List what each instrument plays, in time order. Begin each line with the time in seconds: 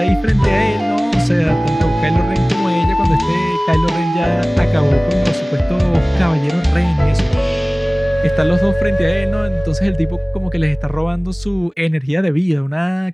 Already playing: upright piano A3 D4 G4 A4, vibraphone D4, flute F5
0.08 kick
0.28 upright bass C2, kick, ride
0.38 vibraphone G4, flute B5
0.42 upright bass G1, upright piano A3 D4 G4 B4, vibraphone F4, flute A5, kick, ride
0.79 vibraphone D4, flute F5
0.98 ride
1.13 upright bass B1, vibraphone D4, flute F5, snare, hi-hat pedal, ride
1.45 upright bass A#1, upright piano A3 D4 G4 B4, vibraphone E4, flute G#5
1.68 ride
1.79 upright bass A1, upright piano G#3 C#4 F#4 B4, kick, ride
2.14 upright piano A3 C#4 F#4 A4, kick
2.36 upright bass B1, ride
2.50 vibraphone E4, flute A5, snare, hi-hat pedal, ride
2.84 kick
3.04 upright bass C#2, kick, ride
3.20 upright bass D#2, vibraphone G#4, flute B5, ride
3.73 kick, ride
3.88 vibraphone E4, flute G#5, snare, hi-hat pedal, ride
4.22 upright bass A1, upright piano G#3 C#4 F#4 B4, vibraphone B3, flute D5
4.43 ride
4.57 upright bass G#1, upright piano G#3 C#4 F#4 B4, kick, ride
4.91 upright piano C#3 G#3 F#4 B4, kick
5.11 upright bass G#1, ride
5.26 snare, hi-hat pedal, ride
5.60 upright piano E5, kick
5.80 upright bass F#1, upright piano D5, kick, ride
5.94 upright bass C#2, upright piano B3 C#4 E4 A4 F5, kick, ride
6.14 upright piano G5, snare
6.29 upright piano A5
6.50 upright piano F5, ride
6.64 upright bass D2, upright piano G5, hi-hat pedal, ride
6.84 upright piano A5
6.98 upright bass G1, upright piano B3 E4 A4 E5 A5
7.19 snare, ride
7.31 upright bass F#1, upright piano B3 E4, vibraphone A4, kick, crash
7.35 upright piano A4 C#5, flute C#5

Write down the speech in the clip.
ahí frente a él, ¿no? O sea, tanto Kylo Ren como ella, cuando este Kylo Ren ya acabó con los supuestos caballeros Ren y eso. Están los dos frente a él, ¿no? Entonces el tipo como que les está robando su energía de vida, una